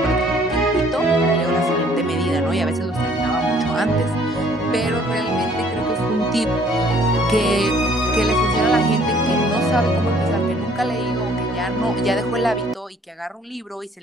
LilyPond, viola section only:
\new Staff \with { instrumentName = "Viola section" } { \time 2/4 \key b \major \tempo 4 = 127 <dis' fis'>8 <dis' fis'>8 <dis' fis'>8 <dis' fis'>8 | <b gis'>4 <b gis'>4 | <b fis'>4 <ais fis'>8 r8 | <b dis'>8 <b dis'>8 <ais dis'>8 <ais dis'>8 |
<b dis'>8 <b dis'>8 <b dis'>8 <b dis'>8 | <b e'>8 <b e'>8 <fis e'>8 <fis e'>8 | <fis dis'>8 <fis dis'>8 <fis dis'>8 <fis dis'>8 | <e e'>8 <fis cis'>8 <e e'>8 <fis cis'>8 |
<fis dis'>8 <b fis'>8 <fis dis'>8 <b fis'>8 | <fis dis'>8 <b fis'>8 <b cis'>8 <gis b>8 | <e cis'>8 <fis b>8 <e cis'>8 <fis ais>8 | <fis b>2~ |
<fis b>2 | }